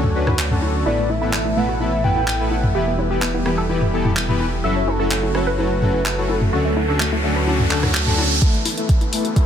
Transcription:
Already playing: detuned saw bass D2, analog synth pad D3 F#3 A3 F#4 C#5
0.03 mid tom
0.15 supersaw synth D3 C#4 D4 F#4 B4
0.27 cross-stick, mid tom, high conga
0.39 clap
0.51 supersaw synth D3 C#4 D4 F#4 A4, mid tom
0.62 high conga
0.86 detuned saw bass A1, supersaw synth A2 B3 E4 A4 B4, analog synth pad B2 E3 E4 A4, synth pluck E4, soft synth lead D5
0.98 synth pluck A3
1.10 synth pluck A3, soft synth lead E5, high conga
1.22 supersaw synth A2 B3 E4 A4 B4, synth pluck E4
1.33 synth pluck A3, clap
1.45 synth pluck A3, high conga
1.57 supersaw synth A2 B3 E4 A4 B4, synth pluck A3, soft synth lead F#5
1.69 synth pluck F#4
1.80 supersaw synth A2 B3 E4 A4 B4, soft synth lead E5, high conga
2.04 supersaw synth A2 B3 E4 A4 B4, soft synth lead G5, mid tom
2.16 high conga
2.28 clap
2.40 supersaw synth A2 B3 E4 A4 B4
2.51 soft synth lead F#5, high conga
2.63 mid tom
2.75 detuned saw bass E1, supersaw synth E3 B3 E4 G4 B4, analog synth pad G3 G4, synth pluck G4, soft synth lead E5
2.87 synth pluck B3
2.98 synth pluck B3, soft synth lead B4, high conga
3.11 supersaw synth E3 B3 E4 G4 B4, synth pluck G4
3.22 synth pluck B3, clap
3.34 synth pluck B3, high conga
3.46 supersaw synth E3 B3 E4 G4 B4, synth pluck B3, cross-stick
3.58 synth pluck A4
3.69 supersaw synth E3 B3 E4 G4 B4, high conga
3.82 mid tom
3.93 supersaw synth E3 B3 E4 G4 A4
4.05 mid tom, high conga
4.17 clap
4.29 supersaw synth E3 B3 E4 G4 B4, mid tom
4.40 high conga
4.64 detuned saw bass F#1, analog synth pad C#3 F#3 A3 F#4, supersaw synth F#3 C#4 E4 F#4 A4, synth pluck A4, soft synth lead E5, riser
4.76 synth pluck C#4
4.88 synth pluck C#4, soft synth lead A4, high conga
5.00 supersaw synth F#3 C#4 E4 F#4 A4, synth pluck A4
5.11 synth pluck C#4, clap
5.23 synth pluck C#4, high conga
5.35 supersaw synth F#3 C#4 E4 F#4 A4, synth pluck C#4, soft synth lead C#5, cross-stick
5.47 synth pluck B4
5.58 supersaw synth F#3 C#4 E4 F#4 A4, soft synth lead B4, high conga
5.82 supersaw synth F#3 C#4 E4 F#4 A4, mid tom
5.94 high conga
6.06 clap
6.18 supersaw synth F#3 C#4 E4 F#4 A4
6.29 soft synth lead A4, high conga
6.41 mid tom
6.53 detuned saw bass D2, analog synth pad D3 F#3 C#4 F#4, supersaw synth D3 C#4 D4 F#4 A4, synth pluck F#4
6.65 synth pluck A3
6.76 synth pluck A3, high conga
6.88 supersaw synth D3 C#4 D4 F#4 A4, synth pluck A4
7.00 synth pluck A3, clap
7.12 synth pluck A3, high conga
7.24 supersaw synth D3 C#4 D4 F#4 A4, synth pluck A3
7.36 synth pluck B4
7.47 supersaw synth D3 C#4 D4 F#4 A4, high conga
7.60 mid tom
7.71 supersaw synth D3 C#4 D4 F#4 A4, clap
7.83 cross-stick, mid tom, high conga
7.95 clap
8.07 supersaw synth D3 C#4 D4 F#4 A4, mid tom
8.18 high conga
8.42 analog synth pad E3 A3 B3 A4 B4, supersaw synth A3 E4 A4 B4 E5, synth pluck E4, kick, closed hi-hat, riser
8.54 synth pluck A3, closed hi-hat
8.65 synth pluck A3, open hi-hat, high conga
8.77 supersaw synth A3 E4 A4 B4 E5, synth pluck E4, closed hi-hat
8.89 synth pluck A3, kick, closed hi-hat
9.01 synth pluck A3, closed hi-hat, high conga
9.13 supersaw synth A3 E4 A4 B4 E5, synth pluck A3, open hi-hat
9.25 synth pluck F#4, closed hi-hat
9.36 supersaw synth A3 E4 A4 B4 E5, kick, closed hi-hat, high conga

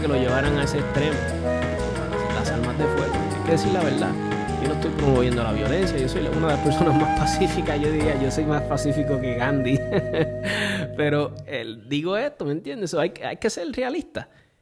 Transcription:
Already playing: fingered electric bass E2
0.11 grand piano G#3 G#4 B4, trombone B3, flute D#5, high conga, maracas
0.27 trombone G#3, flute C#5, high conga, high timbale, short guiro, maracas
0.44 fingered electric bass B1, grand piano E3 E4 E5, trombone G#3, flute B4, high conga, low conga, high timbale, short guiro, claves, maracas
0.61 trombone E3, grand piano G#3 G#4 B4, flute A#4, high conga, low conga, long guiro, maracas
0.77 trombone G#3, grand piano G#3 G#4 B4, flute B4, high conga, high timbale, maracas
0.95 fingered electric bass E2, high conga, high timbale, short guiro, maracas
1.10 grand piano G#3 G#4 B4, trombone A#3, flute C#5, high conga, high timbale, short guiro, claves, maracas
1.28 grand piano E3 E4 E5, high conga, long guiro, maracas
1.43 trombone B3, flute D#5, high conga, maracas
1.62 grand piano G#3 G#4 B4, high conga, high timbale, short guiro, claves, maracas
1.78 fingered electric bass B1, trombone G#3, flute B4, high conga, short guiro, maracas
1.94 trombone E3, grand piano E3 E4 E5, flute A#4, high conga, high timbale, long guiro, maracas
2.11 trombone G#3, grand piano G#3 G#4 B4, flute B4, high conga, high timbale, maracas
2.29 fingered electric bass D#2, high conga, high timbale, short guiro, claves, maracas
2.45 grand piano D#3 D#4 D#5, trombone A#3, flute C#5, high conga, high timbale, short guiro, maracas
2.63 high conga, high timbale, claves, maracas
2.78 trombone F#3, grand piano A#3 A#4 G5, flute A#4, high conga, maracas
2.97 high conga, high timbale, short guiro, maracas
3.12 fingered electric bass G2, grand piano D#3 D#4 D#5, trombone E3, flute G4, high conga, low conga, high timbale, short guiro, claves, maracas
3.29 trombone D#3, grand piano G3 G4 A#4, flute F#4, high conga, long guiro, maracas
3.46 trombone D#3, grand piano G3 G4 A#4, flute G4, high conga, high timbale, maracas
3.64 fingered electric bass G#2, high conga, high timbale, short guiro, maracas
3.80 trombone B2, grand piano F#3 F#4 G#4, flute D#4, high conga, high timbale, short guiro, claves, maracas
3.97 trombone D#3, grand piano D#3 D#4 D#5, flute F#4, high conga, long guiro, maracas
4.14 trombone D#3, flute G#4, high conga, maracas
4.31 grand piano F#3 F#4 G#4, high conga, high timbale, short guiro, claves, maracas
4.47 fingered electric bass D#2, trombone D#3, flute G4, high conga, short guiro, maracas
4.65 grand piano D#3 D#4 D#5, high conga, high timbale, long guiro, maracas
4.81 grand piano G3 G4 A#4, high conga, high timbale, maracas
4.98 fingered electric bass C#2, high conga, high timbale, short guiro, claves, maracas
5.15 grand piano E3 E4 E5, high conga, high timbale, short guiro, maracas
5.31 high conga, high timbale, claves, maracas
5.48 grand piano E3 E4 E5, trombone C#4, flute E5, high conga, maracas
5.65 high conga, high timbale, short guiro, maracas
5.82 fingered electric bass G#1, grand piano E3 E4 E5, trombone A#3, flute C#5, high conga, high timbale, short guiro, claves, maracas
5.98 trombone G#3, flute B4, high conga, long guiro, maracas
6.15 grand piano G#3 G#4 B4, high conga, high timbale, maracas
6.32 fingered electric bass D#2, grand piano G#3 G#4 B4, high conga, high timbale, low timbale, short guiro, maracas
6.49 trombone D#4, flute G5, high conga, high timbale, short guiro, claves, maracas
6.66 grand piano D#3 D#4 D#5, high conga, long guiro, maracas
6.82 high conga, maracas
6.99 grand piano G3 G4 A#4, high conga, high timbale, short guiro, claves, maracas
7.16 fingered electric bass A#1, high conga, short guiro, maracas
7.33 grand piano D#3 D#4 D#5, high conga, high timbale, long guiro, maracas
7.50 grand piano G3 G4 A#4, high conga, high timbale, maracas
7.67 fingered electric bass G#1, high conga, high timbale, short guiro, claves, maracas
7.84 grand piano F#3 F#4 G#4, high conga, high timbale, short guiro, maracas
8.00 fingered electric bass G#1, trombone B2, grand piano G#3 D#4 F#4 G#4 B4 D#5, flute D#5, low conga, low timbale, long guiro, claves, maracas

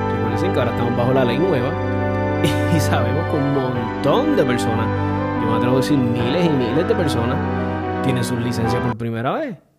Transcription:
Already playing: double bass section G1, grand piano G2 D3 B3, cello section G2, viola section B3 G4, french horn section B3 G4, bassoon B3, clarinet D4, violin section A4 B5, trumpet A4, cor anglais G5, flute A5
0.00 grand piano D4
0.28 french horn section B3 G4, grand piano B3, viola section E4 A4, trumpet G4, violin section G4 B5, flute G5
0.59 grand piano D4
0.73 viola section B4
0.88 grand piano D3
1.14 grand piano G2, french horn section C4 F#4, bassoon C4, trumpet D4, viola section D4 B4, violin section D4 D6, flute D5, cor anglais F#5
1.44 grand piano D4
1.59 viola section C4
1.73 grand piano C4
2.01 viola section B3 A4, grand piano D4, violin section D6
2.30 grand piano D3
2.45 viola section A3
2.60 grand piano D4
2.88 grand piano C4, viola section D5, violin section C6
3.17 grand piano D4
3.30 trumpet E4, violin section E4, flute E5
3.46 grand piano D3
3.73 double bass section G1, cello section G2, grand piano G2, bassoon B3, french horn section B3 D4, clarinet D4, viola section D4 B4, trumpet F#4, violin section F#4 B5, flute F#5, cor anglais G5
4.01 grand piano D4
4.15 trumpet G4, violin section G4, flute G5
4.28 grand piano B3
4.54 grand piano D4, viola section B4, violin section G5
4.76 violin section B4, trumpet B4, flute B5
4.81 grand piano D3
4.96 trumpet A4, violin section A4, flute A5
5.09 grand piano D4
5.16 violin section C5, trumpet C5, flute C6
5.36 grand piano B3, french horn section B3 D4, viola section G4, violin section B4 G5, trumpet B4, flute B5
5.64 grand piano D4
5.79 violin section E5
5.91 grand piano D3
6.18 double bass section F#1, grand piano F#2, cello section F#2, french horn section B3 D#4, viola section D#4 A4, clarinet D#4, violin section A4 F#5, cor anglais F#5, flute A5
6.22 trumpet A4
6.46 grand piano D#4
6.55 violin section B4, trumpet B4, flute B5
6.68 violin section C5, trumpet C5, flute C6
6.75 grand piano B3, violin section D#5, trumpet D#5, flute D#6
6.83 violin section E5, trumpet E5, flute E6
6.90 violin section F#5, trumpet F#5, flute F#6
6.96 violin section G5, trumpet G5, flute F#6 G6
7.02 grand piano D#4, viola section D#4 B4, violin section D#5 F#5, trumpet F#5, flute E6
7.09 violin section E5, trumpet E5
7.14 violin section D#5, trumpet D#5, flute D#6
7.19 trumpet C5, violin section C5, flute C6
7.27 grand piano F#3, violin section B4, trumpet B4, flute B5
7.34 trumpet A4, violin section A4, flute A5
7.41 trumpet G4, violin section G4, flute G5
7.58 grand piano D#4
7.81 french horn section B3 D#4, viola section B3 B4, trumpet F#4, violin section F#4 D#5, flute F#5
7.85 grand piano B3
8.11 grand piano D#4
8.26 viola section A4
8.37 grand piano F#3
8.63 double bass section E1, grand piano E2, cello section E2, french horn section G3 E4, bassoon B3, clarinet E4, violin section G4 E5, trumpet G4, flute G5, cor anglais G5
8.84 trumpet B4, violin section B4, flute B5

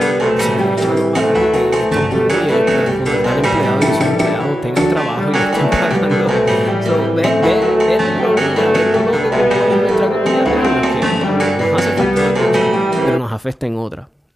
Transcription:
Already playing: upright bass C2, grand piano G3 G4 G5, trombone section G3 B3
0.01 baritone saxophone D3, cowbell, high conga, maracas
0.20 grand piano B2 B4 C5, baritone saxophone C3, trombone section F#3 A3, high conga, low agogo
0.39 upright bass A1, baritone saxophone G3, cowbell, high conga, low timbale, low agogo, claves, maracas
0.58 trombone section E3 G3, grand piano G3 G4 G5, cowbell, maracas
0.77 trombone section C3 E3, grand piano G3 G4 G5, cowbell, high conga, low agogo, maracas
0.97 high conga, maracas
1.15 trombone section E3 A3, grand piano C4 C5 E5, cowbell, high conga, low agogo, claves, maracas
1.34 upright bass D2, baritone saxophone E3, grand piano F#3 F#4 F#5, high conga, maracas
1.54 grand piano F#3 F#4 F#5, cowbell, high conga, low agogo, maracas
1.72 grand piano A3 A4 C5, high conga, low agogo, claves, maracas
1.91 upright bass G1, trombone section D3 F#3, baritone saxophone A3, cowbell, high conga, low agogo, maracas
2.10 trombone section F#3 A3, grand piano G3 G4 G5, cowbell, high conga, maracas
2.29 trombone section D3 G3, baritone saxophone F#3, cowbell, high conga, low agogo, claves, maracas
2.49 baritone saxophone E3, trombone section F#3 A3, grand piano B3 B4 D5, cowbell, high conga, low agogo
2.67 baritone saxophone F#3, cowbell, high conga, low agogo, claves, maracas
2.86 upright bass C2, grand piano G3 G4 G5, high conga, low agogo, maracas
3.06 baritone saxophone D3, trombone section G3 B3, cowbell, high conga, maracas
3.24 grand piano B2 B4 C5, baritone saxophone C3, high conga, low agogo
3.38 trombone section A3
3.43 upright bass A1, trombone section E3 G3, baritone saxophone G3, cowbell, high conga, low timbale, low agogo, claves, maracas
3.62 grand piano G3 G4 G5, cowbell, maracas
3.81 upright bass A1, trombone section E3 A3, grand piano E4 G4 A4, cowbell, high conga, high timbale, claves, maracas
4.00 upright bass A1, trombone section E3 G3, grand piano E4 G4 A4, cowbell, high conga, high timbale, claves, maracas
4.19 upright bass A1, grand piano E4 G4 A4, cowbell, high conga, high timbale, claves, maracas
4.39 trombone section D3 F#3, baritone saxophone E3
4.76 upright bass D2, grand piano D4 F#4 A4, cowbell, high conga, high timbale, claves, maracas
4.96 baritone saxophone A3
5.16 trombone section D3 G3
5.34 baritone saxophone F#3, cowbell, high conga, low agogo, claves
5.53 baritone saxophone E3, trombone section F#3 A3, grand piano B3 B4 D5, cowbell, high conga, low agogo
5.71 baritone saxophone F#3, cowbell, high conga, low agogo, claves
5.90 upright bass C2, grand piano G3 G4 G5, trombone section G3 B3, high conga, low agogo
6.10 baritone saxophone D3, cowbell, high conga
6.29 grand piano B2 B4 C5, baritone saxophone C3, trombone section F#3 A3, high conga, low agogo
6.47 upright bass A1, baritone saxophone G3, cowbell, high conga, low agogo, claves
6.67 trombone section E3 G3, grand piano G3 G4 G5, cowbell
6.86 trombone section C3 E3, grand piano G3 G4 G5, cowbell, high conga, low agogo
7.05 high conga
7.23 trombone section E3 A3, grand piano C4 C5 E5, cowbell, high conga, low agogo, claves
7.42 upright bass D2, baritone saxophone E3, grand piano F#3 F#4 F#5, high conga
7.61 grand piano F#3 F#4 F#5, cowbell, high conga, low agogo
7.80 grand piano A3 A4 C5, high conga, low agogo, claves
7.99 upright bass G1, trombone section D3 F#3, baritone saxophone A3, cowbell, high conga, low agogo
8.18 trombone section F#3 A3, grand piano G3 G4 G5, cowbell, high conga
8.37 trombone section D3 G3, baritone saxophone F#3, cowbell, high conga, low agogo, claves
8.55 baritone saxophone E3, trombone section F#3 A3, grand piano B3 B4 D5, cowbell, high conga, low agogo
8.74 baritone saxophone F#3, cowbell, high conga, low agogo, claves
8.93 upright bass C2, grand piano G3 G4 G5, high conga, low agogo
9.13 baritone saxophone D3, trombone section G3 B3, cowbell, high conga
9.32 grand piano B2 B4 E5, baritone saxophone C3, trombone section G3 B3, high conga, low agogo
9.50 upright bass A1, baritone saxophone G3, cowbell, high conga, low timbale, low agogo, claves
9.70 grand piano G3 G4 G5, cowbell
9.88 trombone section E3 A3, grand piano G3 G4 G5, cowbell, high conga, low agogo
10.08 trombone section A3 C4, high conga
10.26 grand piano C4 C5 E5, cowbell, high conga, low agogo, claves
10.45 upright bass D2, baritone saxophone E3, grand piano F#3 F#4 F#5, trombone section A3 C4, high bongo, high conga, high timbale
10.64 grand piano F#3 F#4 F#5, cowbell, high bongo, high conga, high timbale, low agogo
10.83 grand piano A3 A4 C5, high bongo, high conga, low timbale, low agogo, claves
11.02 upright bass G1, baritone saxophone A3, cowbell, low bongo, high conga, low timbale, low agogo
11.21 trombone section D3 G3, grand piano G3 G4 G5, cowbell, low bongo, high conga, low timbale
11.40 baritone saxophone F#3, cowbell, high conga, low agogo, claves, maracas
11.59 baritone saxophone E3, grand piano B3 B4 D5, cowbell, high conga, low agogo
11.78 baritone saxophone F#3, cowbell, high conga, low agogo, claves, maracas
11.97 upright bass C2, grand piano G3 G4 G5, trombone section G3 B3, low agogo, maracas
12.16 baritone saxophone D3, cowbell, high conga, maracas
12.36 grand piano B2 B4 C5, baritone saxophone C3, trombone section F#3 A3, high conga, low agogo
12.54 upright bass A1, baritone saxophone G3, cowbell, high conga, low timbale, low agogo, claves, maracas
12.72 trombone section E3 G3, grand piano G3 G4 G5, cowbell, maracas
12.92 trombone section C3 E3, grand piano G3 G4 G5, cowbell, high conga, low agogo, maracas
13.11 high conga

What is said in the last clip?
sigan echando para adelante y tengan estos boom y ellos puedan contratar empleados y esos empleados tengan trabajo y les estén pagando. So, ve, ve, ver la ironía, ver lo loco como es nuestra comunidad de almas, que nos hace falta una cosa, pero nos afecta en otra.